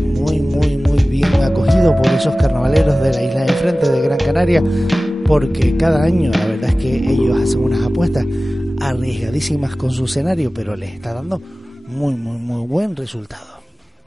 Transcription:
0.00 0.23 E1 medium
0.00 1.26 A3 medium
0.00 1.28 C#4 medium
0.00 1.30 E4 medium
0.00 1.32 G#4 medium
0.15 shaker soft
0.27 0.60 E1 medium
0.27 shaker soft
0.50 shaker soft
0.62 kick soft
0.62 closed hi-hat medium
0.62 shaker medium
0.85 kick medium
0.85 shaker soft
0.98 1.31 F1 medium
0.98 kick medium
0.98 closed hi-hat medium
0.98 shaker soft
1.21 snare medium
1.21 shaker soft
1.33 2.01 F#1 loud
1.33 4.15 F#3 soft
1.33 4.15 G#3 medium
1.33 4.16 E4 medium
1.33 1.66 C#5 medium
1.33 kick loud
1.33 closed hi-hat medium
1.68 2.79 E5 loud
1.68 kick medium
1.68 shaker soft
2.04 snare loud
2.04 closed hi-hat medium
2.40 kick medium
2.40 shaker soft
2.65 2.76 G#1 medium
2.76 3.10 F#1 medium
2.76 3.49 C#5 medium
2.76 kick medium
2.76 closed hi-hat medium
3.13 shaker soft
3.47 3.80 B4 medium
3.47 snare loud
3.47 closed hi-hat medium
3.82 5.93 A#4 medium
3.82 shaker soft
4.20 4.87 F#1 loud
4.20 closed hi-hat medium
4.55 5.58 G3 medium
4.55 5.58 A#3 medium
4.55 5.58 E4 medium
4.90 snare medium
4.90 closed hi-hat medium
5.26 kick medium
5.50 5.95 E1 medium
5.62 5.94 G3 soft
5.62 5.94 A#3 soft
5.62 5.94 E4 medium
5.62 kick medium
5.62 closed hi-hat medium
5.98 6.31 E1 medium
6.33 snare loud
6.33 closed hi-hat medium
6.69 7.02 F1 medium
6.69 kick medium
6.91 11.26 A#3 medium
7.00 11.34 C#4 medium
7.06 11.37 F#1 medium
7.10 11.39 E4 medium
7.18 11.43 G4 medium

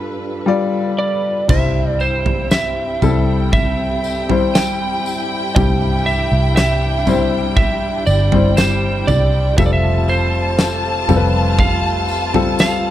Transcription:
0.00 1.45 G3 medium
0.00 1.45 D4 medium
0.00 1.45 F4 medium
0.00 1.45 A4 medium
0.00 1.45 B4 medium
0.46 1.44 G3 medium
0.46 1.44 F4 medium
0.46 1.45 D5 loud
0.99 1.50 D5 medium
1.48 2.98 C2 medium
1.48 2.98 G2 medium
1.48 2.94 G3 medium
1.48 12.90 G3 medium
1.48 2.94 C4 medium
1.48 5.52 C4 medium
1.48 9.54 E4 medium
1.48 2.95 E4 medium
1.48 2.95 C5 medium
1.48 1.92 E5 medium
1.48 9.54 G5 loud
1.48 kick loud
1.48 floor tom loud
1.48 crash medium
1.48 tambourine soft
1.92 2.02 D5 medium
2.00 2.48 C5 medium
2.00 tambourine soft
2.26 floor tom medium
2.51 3.52 E5 medium
2.51 snare loud
2.51 tambourine medium
3.02 5.52 C2 medium
3.02 4.23 G3 medium
3.02 4.24 C4 medium
3.02 4.24 E4 medium
3.02 4.24 A4 medium
3.02 floor tom medium
3.02 tambourine soft
3.53 4.58 E5 loud
3.53 kick medium
3.53 floor tom medium
3.53 tambourine soft
4.04 tambourine soft
4.29 5.50 G3 medium
4.29 5.50 C4 medium
4.29 5.50 E4 medium
4.29 5.51 C5 medium
4.29 floor tom medium
4.55 5.52 G5 loud
4.55 snare loud
4.55 tambourine medium
5.06 tambourine medium
5.56 6.28 C2 medium
5.56 7.03 G2 medium
5.56 6.99 G3 medium
5.56 6.99 C4 medium
5.56 9.55 D4 medium
5.56 6.99 E4 medium
5.56 7.00 G4 medium
5.56 6.03 G5 loud
5.56 kick loud
5.56 floor tom loud
5.56 tambourine soft
6.06 6.53 E5 medium
6.06 tambourine soft
6.32 8.03 C2 medium
6.56 7.55 E5 medium
6.56 snare loud
6.56 tambourine medium
7.07 8.26 G3 medium
7.07 8.26 C4 medium
7.07 8.27 E4 medium
7.07 8.27 C5 medium
7.07 floor tom medium
7.07 tambourine soft
7.57 8.06 E5 loud
7.57 kick medium
7.57 floor tom medium
7.57 tambourine soft
8.06 9.04 G1 medium
8.06 8.59 D5 medium
8.06 tambourine soft
8.32 9.52 G3 medium
8.32 9.52 C4 medium
8.32 9.52 E4 medium
8.32 9.53 C5 medium
8.32 floor tom medium
8.57 9.09 C5 medium
8.57 snare loud
8.57 tambourine medium
9.07 9.55 C2 medium
9.07 9.57 D5 medium
9.07 floor tom medium
9.07 tambourine soft
9.57 11.05 F1 loud
9.57 11.05 C3 medium
9.57 11.01 G3 medium
9.57 12.90 A3 medium
9.57 11.01 C4 medium
9.57 12.90 F4 medium
9.57 11.02 F4 medium
9.57 11.02 A4 medium
9.57 9.65 E5 medium
9.57 12.90 A5 loud
9.57 kick loud
9.57 floor tom loud
9.57 tambourine soft
9.66 9.72 D5 medium
9.73 10.10 E5 medium
10.08 11.05 C5 medium
10.08 tambourine soft
10.59 snare loud
10.59 tambourine medium
11.08 12.90 F1 medium
11.08 12.28 G3 medium
11.08 12.28 C4 medium
11.08 12.28 F4 medium
11.08 11.16 A4 medium
11.08 floor tom medium
11.08 tambourine soft
11.17 12.32 B4 medium
11.59 12.59 F5 medium
11.59 kick medium
11.59 floor tom medium
11.59 tambourine soft
12.08 tambourine soft
12.34 12.90 G3 medium
12.34 12.90 C4 medium
12.34 12.90 F4 medium
12.34 12.90 A4 medium
12.34 floor tom medium
12.59 12.90 F5 medium
12.59 snare loud
12.59 tambourine medium

